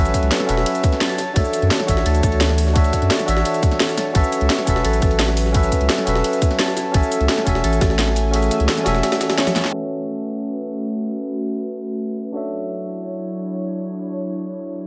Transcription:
Already playing: sub bass A1, analog synth pad F#3 B4 C#5, tine electric piano C#4 F#4 A4 B4, harp A4 C#5 E5
0.00 tine electric piano E5
0.05 ride, cabasa
0.14 harp E5, kick, closed hi-hat, ride, cabasa
0.23 sub bass C#2, closed hi-hat
0.31 harp A4, snare, closed hi-hat, ride
0.40 snare
0.46 sub bass E1, tine electric piano C#4 F#4 A4 B4, harp E5, open hi-hat, ride, cabasa
0.51 tine electric piano E5
0.57 snare
0.66 closed hi-hat, ride
0.75 closed hi-hat, cabasa
0.83 kick, closed hi-hat, ride, cabasa
0.92 snare, ride
1.01 harp A5, snare, closed hi-hat, ride
1.10 snare
1.18 analog synth pad E3 F#4, harp E4, snare, open hi-hat, ride, cabasa
1.33 sub bass D2, tine electric piano D4 F#4 A4 C#5, harp A4, kick, closed hi-hat, ride
1.38 tine electric piano E5
1.45 cabasa
1.53 harp E5, closed hi-hat, ride, cabasa
1.62 sub bass F#2, closed hi-hat
1.71 harp A4, snare, closed hi-hat, ride
1.80 snare
1.86 sub bass A1, tine electric piano D4 F#4 A4 C#5, harp A4, kick, open hi-hat, ride, cabasa
1.90 tine electric piano E5
1.97 snare
2.06 sub bass D2, harp A4, closed hi-hat, ride
2.15 closed hi-hat, cabasa
2.23 sub bass D2, harp A4, kick, closed hi-hat, ride, cabasa
2.32 ride
2.41 snare, closed hi-hat, ride
2.49 snare
2.58 open hi-hat, ride, cabasa
2.67 snare
2.73 tine electric piano D4 F#4 A4 C#5, kick, closed hi-hat, ride
2.78 tine electric piano E5
2.84 ride, cabasa
2.93 harp E5, kick, closed hi-hat, ride, cabasa
3.02 sub bass F#2, closed hi-hat
3.10 harp A4, snare, closed hi-hat, ride
3.19 snare, cabasa
3.26 sub bass A1, tine electric piano D4 F#4 A4 C#5, harp E5, open hi-hat, ride, cabasa
3.30 tine electric piano E5
3.37 snare
3.45 closed hi-hat, ride
3.54 closed hi-hat, cabasa
3.63 kick, closed hi-hat, ride, cabasa
3.71 snare, ride
3.80 harp A4, snare, closed hi-hat, ride
3.89 snare, cabasa
3.98 harp A5, snare, open hi-hat, ride, cabasa
4.13 sub bass A1, analog synth pad F#3 B4, tine electric piano C#4 F#4 A4 B4, harp A4, kick, closed hi-hat, ride
4.17 tine electric piano E5
4.24 cabasa
4.32 harp E5, closed hi-hat, ride, cabasa
4.41 sub bass C#2, closed hi-hat
4.50 harp A4, snare, closed hi-hat, ride
4.58 snare
4.65 sub bass E1, tine electric piano C#4 F#4 A4 B4, harp A4, kick, open hi-hat, ride, cabasa
4.70 tine electric piano E5
4.76 snare
4.85 sub bass A1, harp A4, closed hi-hat, ride
4.93 closed hi-hat, cabasa
5.02 sub bass A1, harp A4, kick, closed hi-hat, ride, cabasa
5.11 ride
5.19 snare, closed hi-hat, ride
5.28 snare
5.37 open hi-hat, ride, cabasa
5.46 snare
5.52 tine electric piano C#4 F#4 A4 B4, kick, closed hi-hat, ride
5.57 tine electric piano E5
5.63 ride, cabasa
5.72 harp E5, kick, closed hi-hat, ride, cabasa
5.81 sub bass C#2, closed hi-hat
5.89 harp A4, snare, closed hi-hat, ride
5.98 snare
6.05 sub bass E1, tine electric piano C#4 F#4 A4 B4, harp E5, open hi-hat, ride, cabasa
6.09 tine electric piano E5
6.16 snare
6.24 closed hi-hat, ride
6.33 closed hi-hat, cabasa
6.42 kick, closed hi-hat, ride, cabasa
6.51 snare, ride
6.59 harp A5, snare, closed hi-hat, ride
6.68 snare
6.77 harp E4, snare, open hi-hat, ride, cabasa
6.92 sub bass A1, analog synth pad E3 A3 G#5, tine electric piano C#4 F#4 A4 G#5, harp A4, kick, closed hi-hat, ride
6.97 tine electric piano E5
7.03 cabasa
7.11 harp E5, closed hi-hat, ride, cabasa
7.20 sub bass C#2, closed hi-hat
7.29 harp A4, snare, closed hi-hat, ride
7.38 snare
7.44 sub bass E1, tine electric piano C#4 F#4 A4 G#5, harp A4, kick, open hi-hat, ride, cabasa
7.49 tine electric piano E5
7.55 snare
7.64 sub bass A1, harp A4, closed hi-hat, ride
7.73 closed hi-hat, cabasa
7.81 sub bass A1, harp A4, kick, snare, closed hi-hat, ride, cabasa
7.90 snare
7.99 snare, closed hi-hat, ride
8.07 snare
8.16 open hi-hat, ride, cabasa
8.31 tine electric piano C#4 F#4 G#4 A4, closed hi-hat, ride
8.36 tine electric piano E5
8.42 ride, cabasa
8.51 harp E5, closed hi-hat, ride, cabasa
8.60 sub bass C#2, closed hi-hat
8.68 harp A4, snare, closed hi-hat, ride
8.77 snare, cabasa
8.84 sub bass E1, tine electric piano C#4 F#4 A4 G#5, harp E5, snare, open hi-hat, ride, cabasa
8.88 tine electric piano E5
8.95 snare
9.03 snare, closed hi-hat, ride
9.12 snare, closed hi-hat, ride, cabasa
9.21 snare, closed hi-hat, ride, cabasa
9.30 snare, closed hi-hat, ride
9.38 harp C#5, snare, closed hi-hat, ride
9.47 snare, high tom, ride, cabasa
9.56 harp A5, snare, open hi-hat, ride, cabasa
9.64 snare
9.70 analog synth pad A3 C#4 F#4 B4, tine electric piano C#4 F#4 A4 B4
9.75 tine electric piano E5
12.32 analog synth pad F#3 D4 E4 C#5, tine electric piano D4 F#4 A4 C#5
12.37 tine electric piano E5

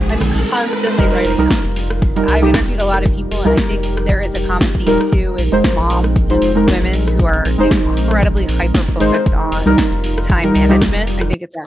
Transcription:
Already playing: analog synth bass A#1, synth stab G#3 D#4 C5, ambient pad G#3 C4 D#4 A#4, riser
0.09 closed hi-hat, shaker
0.21 analog synth bass A#1, cross-stick, open hi-hat, low conga, shaker
0.35 analog synth bass A#1, high conga, shaker
0.73 cross-stick
0.87 cross-stick
0.98 analog synth bass F1, synth stab G3 D#4 A#4, ambient pad G3 D#4 F4 A#4, kick, closed hi-hat, crash
1.24 analog synth bass F1, open hi-hat
1.38 analog synth bass C2, synth stab G3 D#4 A#4
1.50 kick, snare, closed hi-hat
1.64 analog synth bass F1, closed hi-hat
1.76 open hi-hat
1.90 cross-stick, closed hi-hat
2.02 kick, closed hi-hat
2.16 synth stab G3 D#4 A#4, closed hi-hat
2.28 analog synth bass C2, open hi-hat
2.41 synth stab G3 D#4 G4
2.54 kick, cross-stick, snare, closed hi-hat
2.68 analog synth bass F1, closed hi-hat
2.80 open hi-hat
2.94 cross-stick, closed hi-hat
3.06 ambient pad G4, kick, closed hi-hat
3.31 analog synth bass F1, open hi-hat
3.44 analog synth bass C2, synth stab G3 D#4 A#4
3.57 kick, snare, closed hi-hat
3.71 analog synth bass F1, closed hi-hat
3.83 open hi-hat
3.97 cross-stick, closed hi-hat
4.09 kick, closed hi-hat
4.23 closed hi-hat
4.35 analog synth bass F1, open hi-hat
4.49 analog synth bass F1
4.61 kick, snare, closed hi-hat
4.75 kick, closed hi-hat
4.86 analog synth bass D#1, synth stab G3 D#4 A#4, open hi-hat
5.01 cross-stick, closed hi-hat
5.12 analog synth bass A#1, ambient pad G#3 C4, kick, closed hi-hat
5.38 analog synth bass A#1, open hi-hat
5.52 analog synth bass F1, synth stab G#3 D#4 C5
5.64 kick, snare, closed hi-hat
5.78 analog synth bass A#1, closed hi-hat
5.90 open hi-hat
6.04 cross-stick, closed hi-hat
6.16 kick, closed hi-hat
6.29 synth stab G#3 D#4 C5, closed hi-hat
6.42 analog synth bass F1, open hi-hat
6.55 synth stab G#3 D#4 A#4
6.68 kick, cross-stick, snare, closed hi-hat
6.82 analog synth bass A#1, closed hi-hat
6.93 open hi-hat
7.08 cross-stick, closed hi-hat
7.19 kick, closed hi-hat
7.33 closed hi-hat
7.45 analog synth bass A#1, open hi-hat
7.58 analog synth bass F1, synth stab G#3 D#4 C5
7.71 kick, snare, closed hi-hat
7.85 analog synth bass A#1, closed hi-hat
7.97 open hi-hat
8.11 cross-stick, closed hi-hat
8.23 kick, closed hi-hat
8.37 closed hi-hat
8.49 analog synth bass A#1, open hi-hat
8.63 analog synth bass A#1
8.74 kick, snare, closed hi-hat
8.89 kick, closed hi-hat
9.00 analog synth bass G#1, synth stab G#3 D#4 C5, open hi-hat
9.14 cross-stick, closed hi-hat
9.26 analog synth bass F1, ambient pad G3 F4, kick, closed hi-hat
9.52 analog synth bass F1, open hi-hat
9.66 analog synth bass C2, synth stab G3 D#4 A#4
9.78 kick, snare, closed hi-hat
9.92 analog synth bass F1, closed hi-hat
10.04 open hi-hat
10.18 cross-stick, closed hi-hat
10.30 kick, closed hi-hat
10.43 synth stab G3 D#4 A#4, closed hi-hat
10.55 analog synth bass C2, open hi-hat
10.69 synth stab G3 D#4 G4
10.81 kick, cross-stick, snare, closed hi-hat
10.95 analog synth bass F1, closed hi-hat
11.07 open hi-hat
11.21 cross-stick, closed hi-hat

